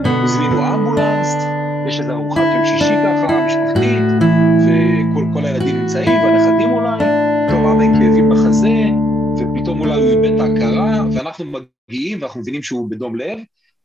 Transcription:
0.04 0.50 B2 medium
0.04 0.49 D3 soft
0.04 1.89 B3 medium
0.51 3.75 D3 medium
0.97 2.36 D4 medium
2.36 2.80 E4 medium
2.81 3.28 D4 medium
3.29 3.75 E4 medium
3.75 7.47 A2 medium
3.75 4.21 F#4 loud
4.20 7.41 E3 medium
4.20 5.60 E4 medium
5.60 6.06 F#4 medium
6.07 7.00 E4 medium
7.00 11.19 D4 medium
7.48 11.19 D2 medium
7.48 7.92 D3 soft
7.48 9.82 A3 medium
7.93 11.19 D3 medium
9.83 11.19 A3 soft

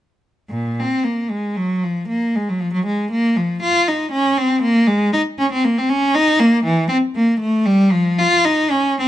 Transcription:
0.50 0.78 A#2 medium
0.79 1.05 C4 medium
1.04 1.30 A#3 medium
1.30 1.56 G#3 medium
1.57 1.83 F#3 medium
1.83 2.09 F3 medium
2.08 2.34 A#3 medium
2.36 2.48 G#3 medium
2.49 2.61 F#3 medium
2.60 2.73 F3 medium
2.73 2.86 F#3 medium
2.86 3.11 G#3 medium
3.12 3.37 A#3 medium
3.36 3.63 F3 medium
3.62 3.88 F4 loud
3.88 4.14 D#4 medium
4.12 4.38 C#4 medium
4.38 4.63 C4 loud
4.62 4.88 A#3 loud
4.87 5.13 G#3 medium
5.13 5.21 D#4 loud
5.39 5.52 C#4 medium
5.52 5.65 C4 medium
5.64 5.77 A#3 medium
5.78 5.91 C4 medium
5.90 6.15 C#4 loud
6.15 6.40 D#4 loud
6.40 6.65 A#3 loud
6.64 6.90 E3 loud
6.89 6.97 C4 loud
7.16 7.41 A#3 medium
7.40 7.66 A3 loud
7.66 7.92 G3 loud
7.92 8.18 F3 medium
8.19 8.45 F4 loud
8.45 8.71 D#4 loud
8.71 8.97 C#4 medium
8.99 9.07 C4 medium

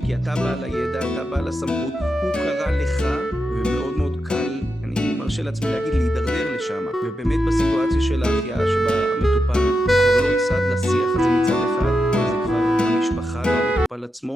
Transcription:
0.03 0.45 B1 medium
0.35 0.50 F#3 soft
0.35 0.51 B3 soft
0.35 0.51 E4 soft
0.40 0.54 G4 medium
0.69 1.11 E2 medium
0.69 1.02 A4 medium
1.01 1.16 A3 medium
1.01 1.16 B3 soft
1.01 1.16 E4 medium
1.01 1.39 F#4 medium
1.35 1.78 E2 medium
1.35 1.86 E4 medium
1.67 1.82 A3 soft
1.67 1.83 B3 soft
1.67 1.83 E4 medium
1.94 2.03 E5 medium
2.00 2.43 D2 medium
2.00 2.38 D5 medium
2.34 2.48 A3 medium
2.34 2.49 D4 soft
2.34 2.49 F#4 medium
2.34 2.68 C#5 medium
2.66 3.09 C#2 medium
2.66 3.00 B4 medium
2.99 3.14 A3 medium
2.99 3.14 D4 soft
2.99 3.14 F#4 soft
2.99 3.30 A4 medium
3.31 3.74 B1 medium
3.31 4.27 F#4 medium
3.65 3.80 B3 medium
3.65 3.80 D4 soft
3.65 3.80 F#4 medium
3.97 4.40 E2 medium
4.30 4.45 B3 medium
4.30 4.45 D4 soft
4.30 4.45 F#4 medium
4.62 5.05 A1 medium
4.96 5.11 A3 medium
4.96 5.11 D4 medium
4.96 5.11 F#4 medium
5.27 5.70 A1 medium
5.62 5.76 A3 medium
5.62 5.77 C#4 soft
5.62 5.77 E4 medium
5.62 6.24 A4 medium
5.92 6.36 D2 medium
6.27 6.42 A3 soft
6.27 6.42 D4 soft
6.27 6.42 F#4 medium
6.27 6.62 B4 medium
6.60 6.93 A4 medium
6.93 7.07 F#4 medium
7.25 7.67 A1 medium
7.25 8.20 E4 medium
7.59 7.73 A3 medium
7.59 7.74 C#4 medium
7.59 7.74 E4 medium
7.91 8.33 C#2 medium
8.24 8.38 A3 medium
8.24 8.38 C#4 soft
8.24 8.39 E4 medium
8.24 8.39 G#4 medium
8.55 8.98 F#1 medium
8.55 9.18 A4 medium
8.88 9.03 A3 medium
8.88 9.03 C#4 medium
8.88 9.03 F#4 medium
9.21 9.63 C#2 medium
9.21 9.38 G#4 medium
9.54 9.68 A3 medium
9.54 9.68 C#4 medium
9.54 9.69 F#4 medium
9.54 9.84 F#4 medium
9.86 10.28 F#1 medium
9.86 10.18 B4 loud
10.18 10.33 B3 medium
10.18 10.33 D4 medium
10.18 10.33 F#4 medium
10.18 10.81 B4 medium
10.50 10.92 F#2 medium
10.83 10.97 B3 medium
10.83 10.98 D4 soft
10.83 10.98 F#4 medium
10.83 11.14 F#4 medium
11.14 11.57 E1 medium
11.14 11.53 B3 medium
11.14 11.55 E4 medium
11.47 11.62 G#3 medium
11.47 11.62 B3 medium
11.47 11.62 E4 medium
11.51 11.85 D4 medium
11.51 11.86 F#4 medium
11.80 12.23 B1 medium
11.80 12.17 E4 medium
11.80 12.19 G#4 medium
12.13 12.27 G#3 medium
12.13 12.28 B3 medium
12.13 12.46 D4 medium
12.13 12.28 E4 soft
12.18 12.47 F#4 medium
12.44 12.87 A1 medium
12.44 13.13 B3 medium
12.44 13.13 E4 medium
12.79 12.93 A3 medium
12.79 12.93 B3 medium
12.79 12.93 E4 medium
13.11 13.53 E2 medium
13.44 13.58 A3 medium
13.44 13.58 B3 medium
13.44 13.58 E4 soft
13.44 13.79 G#4 medium
13.44 13.78 B4 medium
13.76 13.86 D2 medium
13.76 13.86 F#4 medium
13.76 13.86 A4 loud

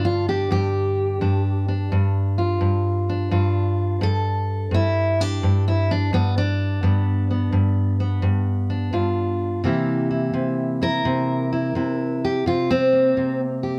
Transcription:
0.00 0.50 G2 medium
0.00 1.21 D3 medium
0.05 0.28 F4 medium
0.28 1.21 D4 soft
0.28 0.51 G4 medium
0.51 1.21 G2 medium
0.51 1.92 G4 medium
1.21 1.91 G2 medium
1.21 1.68 D4 soft
1.68 3.09 D4 soft
1.92 2.60 G2 medium
2.38 3.32 F4 soft
2.61 3.31 G2 medium
3.09 4.77 D4 soft
3.31 4.01 G2 medium
3.31 4.03 F4 soft
4.01 4.71 G2 medium
4.01 4.73 A4 medium
4.71 5.43 G2 medium
4.71 5.21 E4 medium
5.21 5.90 D4 soft
5.21 5.67 G4 medium
5.43 6.12 G2 medium
5.68 5.90 E4 medium
5.91 6.14 D4 medium
6.13 6.80 G2 medium
6.13 6.37 B3 medium
6.38 8.48 D4 loud
6.83 7.51 G2 medium
6.83 7.29 B3 soft
7.31 7.99 B3 soft
7.52 8.21 G2 medium
8.00 9.62 B3 soft
8.22 8.92 G2 medium
8.70 9.61 D4 soft
8.93 9.61 G2 medium
8.93 9.61 F4 soft
9.64 10.33 C3 medium
9.64 12.43 E3 soft
9.64 12.43 A#3 soft
9.64 10.09 E4 soft
9.64 10.82 G4 soft
10.10 10.80 E4 soft
10.34 11.05 C3 medium
10.81 11.51 E4 soft
10.81 12.23 A#4 loud
11.05 11.74 C3 medium
11.52 11.75 E4 medium
11.75 12.43 C3 medium
11.75 12.43 E4 soft
12.25 12.47 G4 medium
12.46 13.16 C3 medium
12.46 12.70 F4 medium
12.71 13.40 C4 loud
12.93 13.79 A#3 soft
13.17 13.79 C3 medium
13.63 13.79 G4 medium

